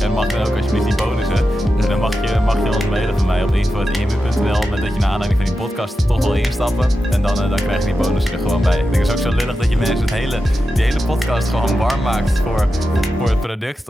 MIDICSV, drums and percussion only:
0, 0, Header, 1, 2, 480
1, 0, Start_track
1, 0, Tempo, 454545
1, 564, Time_signature, 4, 2, 24, 8
1, 14199, End_track
2, 0, Start_track
2, 0, Title_t, "Drums"
2, 236, Note_on_c, 9, 75, 60
2, 319, Note_on_c, 9, 26, 103
2, 319, Note_on_c, 9, 82, 43
2, 342, Note_off_c, 9, 75, 0
2, 425, Note_off_c, 9, 26, 0
2, 425, Note_off_c, 9, 82, 0
2, 477, Note_on_c, 9, 82, 51
2, 582, Note_off_c, 9, 82, 0
2, 718, Note_on_c, 9, 82, 28
2, 823, Note_off_c, 9, 82, 0
2, 957, Note_on_c, 9, 36, 58
2, 959, Note_on_c, 9, 75, 45
2, 959, Note_on_c, 9, 82, 47
2, 1042, Note_on_c, 9, 26, 100
2, 1063, Note_off_c, 9, 36, 0
2, 1065, Note_off_c, 9, 75, 0
2, 1065, Note_off_c, 9, 82, 0
2, 1148, Note_off_c, 9, 26, 0
2, 1286, Note_on_c, 9, 75, 35
2, 1391, Note_off_c, 9, 75, 0
2, 1438, Note_on_c, 9, 36, 97
2, 1439, Note_on_c, 9, 82, 48
2, 1543, Note_off_c, 9, 36, 0
2, 1545, Note_off_c, 9, 82, 0
2, 1680, Note_on_c, 9, 82, 29
2, 1763, Note_on_c, 9, 36, 104
2, 1785, Note_off_c, 9, 82, 0
2, 1868, Note_off_c, 9, 36, 0
2, 1921, Note_on_c, 9, 82, 47
2, 2026, Note_off_c, 9, 82, 0
2, 2244, Note_on_c, 9, 26, 100
2, 2244, Note_on_c, 9, 82, 43
2, 2349, Note_off_c, 9, 26, 0
2, 2349, Note_off_c, 9, 82, 0
2, 2398, Note_on_c, 9, 82, 50
2, 2483, Note_on_c, 9, 36, 110
2, 2504, Note_off_c, 9, 82, 0
2, 2589, Note_off_c, 9, 36, 0
2, 2638, Note_on_c, 9, 82, 30
2, 2744, Note_off_c, 9, 82, 0
2, 2879, Note_on_c, 9, 75, 47
2, 2879, Note_on_c, 9, 82, 50
2, 2967, Note_on_c, 9, 26, 96
2, 2984, Note_off_c, 9, 75, 0
2, 2984, Note_off_c, 9, 82, 0
2, 3072, Note_off_c, 9, 26, 0
2, 3124, Note_on_c, 9, 75, 61
2, 3207, Note_off_c, 9, 75, 0
2, 3207, Note_on_c, 9, 75, 36
2, 3313, Note_off_c, 9, 75, 0
2, 3359, Note_on_c, 9, 36, 98
2, 3366, Note_on_c, 9, 82, 53
2, 3464, Note_off_c, 9, 36, 0
2, 3471, Note_off_c, 9, 82, 0
2, 3685, Note_on_c, 9, 36, 100
2, 3790, Note_off_c, 9, 36, 0
2, 3842, Note_on_c, 9, 82, 50
2, 3948, Note_off_c, 9, 82, 0
2, 4085, Note_on_c, 9, 75, 62
2, 4169, Note_on_c, 9, 26, 102
2, 4169, Note_on_c, 9, 82, 44
2, 4190, Note_off_c, 9, 75, 0
2, 4274, Note_off_c, 9, 26, 0
2, 4274, Note_off_c, 9, 82, 0
2, 4323, Note_on_c, 9, 82, 54
2, 4429, Note_off_c, 9, 82, 0
2, 4559, Note_on_c, 9, 82, 33
2, 4665, Note_off_c, 9, 82, 0
2, 4799, Note_on_c, 9, 36, 59
2, 4801, Note_on_c, 9, 75, 49
2, 4801, Note_on_c, 9, 82, 51
2, 4883, Note_on_c, 9, 26, 103
2, 4905, Note_off_c, 9, 36, 0
2, 4906, Note_off_c, 9, 75, 0
2, 4906, Note_off_c, 9, 82, 0
2, 4989, Note_off_c, 9, 26, 0
2, 5039, Note_on_c, 9, 75, 64
2, 5129, Note_off_c, 9, 75, 0
2, 5129, Note_on_c, 9, 75, 39
2, 5234, Note_off_c, 9, 75, 0
2, 5279, Note_on_c, 9, 36, 96
2, 5287, Note_on_c, 9, 82, 53
2, 5385, Note_off_c, 9, 36, 0
2, 5392, Note_off_c, 9, 82, 0
2, 5521, Note_on_c, 9, 82, 32
2, 5604, Note_on_c, 9, 36, 104
2, 5627, Note_off_c, 9, 82, 0
2, 5709, Note_off_c, 9, 36, 0
2, 5767, Note_on_c, 9, 82, 54
2, 5872, Note_off_c, 9, 82, 0
2, 6324, Note_on_c, 9, 36, 115
2, 6329, Note_on_c, 9, 82, 58
2, 6429, Note_off_c, 9, 36, 0
2, 6435, Note_off_c, 9, 82, 0
2, 6566, Note_on_c, 9, 69, 72
2, 6566, Note_on_c, 9, 82, 58
2, 6672, Note_off_c, 9, 69, 0
2, 6672, Note_off_c, 9, 82, 0
2, 6718, Note_on_c, 9, 36, 62
2, 6808, Note_on_c, 9, 26, 105
2, 6808, Note_on_c, 9, 82, 59
2, 6823, Note_off_c, 9, 36, 0
2, 6913, Note_off_c, 9, 26, 0
2, 6913, Note_off_c, 9, 82, 0
2, 7048, Note_on_c, 9, 69, 70
2, 7154, Note_off_c, 9, 69, 0
2, 7198, Note_on_c, 9, 36, 107
2, 7205, Note_on_c, 9, 75, 36
2, 7205, Note_on_c, 9, 82, 31
2, 7286, Note_off_c, 9, 82, 0
2, 7286, Note_on_c, 9, 82, 57
2, 7304, Note_off_c, 9, 36, 0
2, 7311, Note_off_c, 9, 75, 0
2, 7392, Note_off_c, 9, 82, 0
2, 7440, Note_on_c, 9, 75, 38
2, 7523, Note_on_c, 9, 36, 112
2, 7525, Note_on_c, 9, 69, 73
2, 7545, Note_off_c, 9, 75, 0
2, 7628, Note_off_c, 9, 36, 0
2, 7630, Note_off_c, 9, 69, 0
2, 7686, Note_on_c, 9, 75, 37
2, 7686, Note_on_c, 9, 82, 53
2, 7767, Note_off_c, 9, 82, 0
2, 7767, Note_on_c, 9, 82, 59
2, 7791, Note_off_c, 9, 75, 0
2, 7873, Note_off_c, 9, 82, 0
2, 8007, Note_on_c, 9, 26, 111
2, 8007, Note_on_c, 9, 69, 76
2, 8112, Note_off_c, 9, 26, 0
2, 8112, Note_off_c, 9, 69, 0
2, 8166, Note_on_c, 9, 75, 55
2, 8248, Note_on_c, 9, 82, 57
2, 8271, Note_off_c, 9, 75, 0
2, 8354, Note_off_c, 9, 82, 0
2, 8487, Note_on_c, 9, 69, 70
2, 8487, Note_on_c, 9, 82, 58
2, 8592, Note_off_c, 9, 69, 0
2, 8592, Note_off_c, 9, 82, 0
2, 8638, Note_on_c, 9, 36, 65
2, 8728, Note_on_c, 9, 26, 109
2, 8728, Note_on_c, 9, 82, 58
2, 8743, Note_off_c, 9, 36, 0
2, 8833, Note_off_c, 9, 26, 0
2, 8833, Note_off_c, 9, 82, 0
2, 8966, Note_on_c, 9, 69, 69
2, 9072, Note_off_c, 9, 69, 0
2, 9118, Note_on_c, 9, 36, 113
2, 9124, Note_on_c, 9, 75, 36
2, 9124, Note_on_c, 9, 82, 30
2, 9206, Note_off_c, 9, 75, 0
2, 9206, Note_off_c, 9, 82, 0
2, 9206, Note_on_c, 9, 75, 52
2, 9206, Note_on_c, 9, 82, 57
2, 9223, Note_off_c, 9, 36, 0
2, 9312, Note_off_c, 9, 75, 0
2, 9312, Note_off_c, 9, 82, 0
2, 9442, Note_on_c, 9, 36, 115
2, 9445, Note_on_c, 9, 69, 69
2, 9548, Note_off_c, 9, 36, 0
2, 9550, Note_off_c, 9, 69, 0
2, 9600, Note_on_c, 9, 82, 54
2, 9681, Note_off_c, 9, 82, 0
2, 9681, Note_on_c, 9, 82, 58
2, 9787, Note_off_c, 9, 82, 0
2, 9837, Note_on_c, 9, 36, 60
2, 9838, Note_on_c, 9, 75, 36
2, 9928, Note_on_c, 9, 26, 114
2, 9928, Note_on_c, 9, 69, 74
2, 9942, Note_off_c, 9, 36, 0
2, 9944, Note_off_c, 9, 75, 0
2, 10033, Note_off_c, 9, 26, 0
2, 10033, Note_off_c, 9, 69, 0
2, 10162, Note_on_c, 9, 36, 124
2, 10168, Note_on_c, 9, 82, 55
2, 10268, Note_off_c, 9, 36, 0
2, 10273, Note_off_c, 9, 82, 0
2, 10407, Note_on_c, 9, 69, 70
2, 10407, Note_on_c, 9, 82, 56
2, 10512, Note_off_c, 9, 69, 0
2, 10512, Note_off_c, 9, 82, 0
2, 10557, Note_on_c, 9, 36, 66
2, 10647, Note_on_c, 9, 26, 117
2, 10647, Note_on_c, 9, 82, 59
2, 10663, Note_off_c, 9, 36, 0
2, 10752, Note_off_c, 9, 26, 0
2, 10752, Note_off_c, 9, 82, 0
2, 10884, Note_on_c, 9, 69, 66
2, 10990, Note_off_c, 9, 69, 0
2, 11037, Note_on_c, 9, 36, 111
2, 11044, Note_on_c, 9, 75, 34
2, 11044, Note_on_c, 9, 82, 29
2, 11127, Note_off_c, 9, 82, 0
2, 11127, Note_on_c, 9, 82, 56
2, 11143, Note_off_c, 9, 36, 0
2, 11149, Note_off_c, 9, 75, 0
2, 11232, Note_off_c, 9, 82, 0
2, 11281, Note_on_c, 9, 75, 36
2, 11363, Note_on_c, 9, 36, 112
2, 11364, Note_on_c, 9, 69, 66
2, 11387, Note_off_c, 9, 75, 0
2, 11468, Note_off_c, 9, 36, 0
2, 11470, Note_off_c, 9, 69, 0
2, 11520, Note_on_c, 9, 75, 34
2, 11520, Note_on_c, 9, 82, 55
2, 11608, Note_off_c, 9, 82, 0
2, 11608, Note_on_c, 9, 82, 60
2, 11625, Note_off_c, 9, 75, 0
2, 11713, Note_off_c, 9, 82, 0
2, 11846, Note_on_c, 9, 26, 118
2, 11846, Note_on_c, 9, 69, 71
2, 11951, Note_off_c, 9, 26, 0
2, 11951, Note_off_c, 9, 69, 0
2, 12004, Note_on_c, 9, 75, 51
2, 12092, Note_on_c, 9, 82, 55
2, 12109, Note_off_c, 9, 75, 0
2, 12197, Note_off_c, 9, 82, 0
2, 12331, Note_on_c, 9, 69, 72
2, 12331, Note_on_c, 9, 82, 57
2, 12436, Note_off_c, 9, 69, 0
2, 12436, Note_off_c, 9, 82, 0
2, 12479, Note_on_c, 9, 36, 65
2, 12567, Note_on_c, 9, 26, 109
2, 12567, Note_on_c, 9, 82, 53
2, 12585, Note_off_c, 9, 36, 0
2, 12673, Note_off_c, 9, 26, 0
2, 12673, Note_off_c, 9, 82, 0
2, 12810, Note_on_c, 9, 69, 72
2, 12916, Note_off_c, 9, 69, 0
2, 12959, Note_on_c, 9, 36, 109
2, 12963, Note_on_c, 9, 75, 34
2, 12963, Note_on_c, 9, 82, 30
2, 13050, Note_off_c, 9, 75, 0
2, 13050, Note_off_c, 9, 82, 0
2, 13050, Note_on_c, 9, 75, 49
2, 13050, Note_on_c, 9, 82, 53
2, 13065, Note_off_c, 9, 36, 0
2, 13155, Note_off_c, 9, 75, 0
2, 13155, Note_off_c, 9, 82, 0
2, 13285, Note_on_c, 9, 36, 112
2, 13293, Note_on_c, 9, 69, 69
2, 13390, Note_off_c, 9, 36, 0
2, 13398, Note_off_c, 9, 69, 0
2, 13444, Note_on_c, 9, 82, 52
2, 13529, Note_off_c, 9, 82, 0
2, 13529, Note_on_c, 9, 82, 57
2, 13635, Note_off_c, 9, 82, 0
2, 13681, Note_on_c, 9, 36, 59
2, 13682, Note_on_c, 9, 75, 33
2, 13765, Note_on_c, 9, 26, 111
2, 13765, Note_on_c, 9, 69, 74
2, 13786, Note_off_c, 9, 36, 0
2, 13788, Note_off_c, 9, 75, 0
2, 13870, Note_off_c, 9, 26, 0
2, 13870, Note_off_c, 9, 69, 0
2, 14006, Note_on_c, 9, 36, 115
2, 14010, Note_on_c, 9, 82, 53
2, 14111, Note_off_c, 9, 36, 0
2, 14115, Note_off_c, 9, 82, 0
2, 14199, End_track
0, 0, End_of_file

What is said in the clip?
en mag dan ook alsjeblieft die bonussen, dan mag je, mag je ons mailen van mij op info.imu.nl met dat je naar aanleiding van die podcast toch wil instappen en dan, uh, dan krijg je die bonussen er gewoon bij. Ik denk, het is ook zo lullig dat je mensen het hele, die hele podcast gewoon warm maakt voor, voor het product.